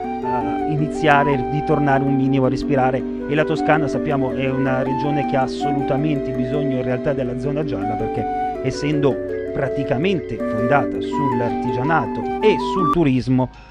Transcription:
<<
  \new Staff \with { instrumentName = "Flute" } { \time 7/4 \key g \lydian \tempo 4 = 162 g''8 a''8 g''8 fis''8 e''8 g''8 b''8 g''2. r8 | r4. b'8 b'8 fis''8 e''8 d''8 e''8 cis''8 b'8 d''8 a''8 g''8~ | g''8 r8 fis''8 g''8 e''1 r4 | fis''8 g''8 fis''4 e''8 b'8 cis''8 d''8 cis''8 e''2 r8 |
d''2 b''8 a''8 g''8 a''8 b''8 a''8 g''8 a''8 b''8 d'''8 | }
  \new Staff \with { instrumentName = "Kalimba" } { \time 7/4 \key g \lydian b8 g'8 d'8 g'8 b8 g'8 b8 g'4 b8 g'8 b8 g'8 d'8 | b8 g'8 b4 g'8 d'8 g'8 b8 g'8 b8 g'8 b8 e'4 | b8 g'8 d'8 g'8 b8 g'8 b8 g'4 b8 g'8 b8 g'8 d'8 | cis'8 a'8 cis'4 fis'8 cis'8 fis'8 cis'8 a'8 cis'8 a'8 cis'8 fis'4 |
b8 g'8 d'8 g'8 b8 g'8 b8 g'4 b8 g'8 b8 g'8 d'8 | }
>>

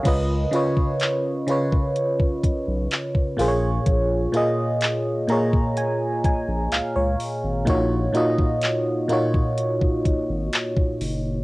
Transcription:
<<
  \new Staff \with { instrumentName = "FM electric piano" } { \time 4/4 \key cis \mixolydian \tempo 4 = 63 << { ais'16 r2. r8. | r4. ais''8 gis''8 gis''8 eis''16 cis''8. | r1 | } \\ { <cis cis' eis' b' dis''>8 <cis cis' eis' b' cis''>8 r8 <cis cis' eis' b' cis''>4. r8 <ais, ais eis' gis' bis' cis''>8~ | <ais, ais eis' gis' bis' cis''>8 <ais, ais eis' gis' dis''>8 r8 <ais, ais eis' gis' cis''>4. r4 | <ais, ais dis' eis' fis' cis''>8 <ais, ais dis' eis' fis' dis''>8 r8 <ais, ais dis' eis' fis' cis''>4. r4 | } >> }
  \new Staff \with { instrumentName = "Sub bass" } { \clef bass \time 4/4 \key cis \mixolydian cis,8 r2 b,,16 b,,16 r8 ais,,8 | ais,,8 r2 ais,,16 ais,,16 cis,16 cis,16 r16 gis,,16 | ais,,8 r2 gis,,16 gis,,16 r8 fis,,8 | }
  \new DrumStaff \with { instrumentName = "Drums" } \drummode { \time 4/4 <cymc hh bd>8 hh16 bd16 <hc hh>8 hh16 bd16 hh16 bd16 <hh bd>8 <hc hh>16 bd16 hho8 | <hh bd>8 hh8 <hc hh>8 hh16 bd16 hh8 <hh bd>8 <hc hh>8 hho8 | <hh bd>8 hh16 bd16 <hc hh>8 hh16 bd16 hh16 bd16 <hh bd>8 <hc hh>16 bd16 hho8 | }
>>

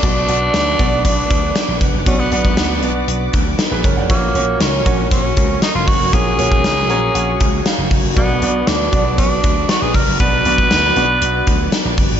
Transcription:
<<
  \new Staff \with { instrumentName = "String machine" } { \time 4/4 \key b \lydian \tempo 4 = 118 << { <b' d'' d'''>1~ | <b' d'' d'''>1 | <ais' cis'' cis'''>1~ | <ais' cis'' cis'''>1 |
<b' d'' d'''>1~ | <b' d'' d'''>1 | } \\ { fis''1~ | fis''1 | fis'1~ | fis'1~ |
fis'1~ | fis'1 | } >> }
  \new Staff \with { instrumentName = "Grand piano" } { \time 4/4 \key b \lydian << { r1 | r2. r16 <gis' b'>16 <ais' cis''>16 <d'' fis''>16~ | <d'' fis''>16 r2. r8. | r4. ais''8 fis''4 eis''4 |
r1 | r1 | } \\ { <b d' fis' d''>8 <b d' fis' d''>4 <b d' fis' d''>2 r8 | <b d' fis' d''>8 <b d' fis' d''>4 <b d' fis' d''>2 r8 | <ais cis' fis' cis''>8 <ais cis' fis' cis''>4 <ais cis' fis' cis''>2 r8 | <ais cis' fis' cis''>8 <ais cis' fis' cis''>4 <ais cis' fis' cis''>2 r8 |
<b d' fis' d''>8 <b d' fis' d''>4 <b d' fis' d''>2 r8 | <b d' fis' d''>8 <b d' fis' d''>4 <b d' fis' d''>2 r8 | } >> }
  \new Staff \with { instrumentName = "Grand piano" } { \clef bass \time 4/4 \key b \lydian b,4. r2 r8 | b,4. r2 r8 | ais,4. r2 r8 | ais,4. r2 r8 |
b,4. r2 r8 | b,4. r2 r8 | }
  \new Staff \with { instrumentName = "Tenor saxophone" } { \time 4/4 \key b \lydian d'2 d'4. r8 | cis'16 b16 b4 r2 r8 | ais4 cis'4 cis'4 dis'16 eis'16 fis'8 | gis'2.~ gis'8 r8 |
b4 d'4 d'4 fis'16 gis'16 ais'8 | b'2.~ b'8 r8 | }
  \new Staff \with { instrumentName = "Slap bass" } { \clef bass \time 4/4 \key b \lydian b,,8 b,,8 d,8 b,,8 b,,8 d,8 r16 ais,,16 eis,,16 fis,,16 | b,,8 b,,8 d,8 b,,8 b,,8 d,8 r16 ais,,16 fis,,16 eis,,16 | ais,,8 ais,,8 cis,8 ais,,8 ais,,8 cis,8 r16 fis,,16 fis,,16 eis,,16 | ais,,8 ais,,8 cis,8 ais,,8 ais,,8 cis,8 r16 fis,,16 eis,,16 fis,,16 |
b,,8 b,,8 d,8 b,,8 b,,8 d,8 r16 ais,,16 eis,,16 fis,,16 | b,,8 b,,8 d,8 b,,8 b,,8 d,8 r16 ais,,16 fis,,16 gis,,16 | }
  \new DrumStaff \with { instrumentName = "Drums" } \drummode { \time 4/4 <hh bd>8 hh8 <hh sn>8 <hh bd>8 <hh bd>8 <hh bd>8 <hh sn>8 <hh bd>8 | <hh bd>8 hh16 bd16 <hh sn>8 hh8 hh8 <hh bd>8 <hh sn>8 <hh bd>8 | <hh bd>8 hh8 <hh sn>8 <hh bd>8 <hh bd>8 <hh bd>8 <hh sn>8 <hho bd>8 | <hh bd>8 hh16 bd16 <hh sn>8 hh8 hh8 <hh bd>8 <hh sn>8 <hho bd>8 |
<hh bd>8 hh8 <hh sn>8 <hh bd>8 <hh bd>8 <hh bd>8 <hh sn>8 <hho bd>8 | <hh bd>8 hh16 bd16 <hh sn>8 hh8 hh8 <hh bd>8 <hh sn>8 <hho bd>8 | }
>>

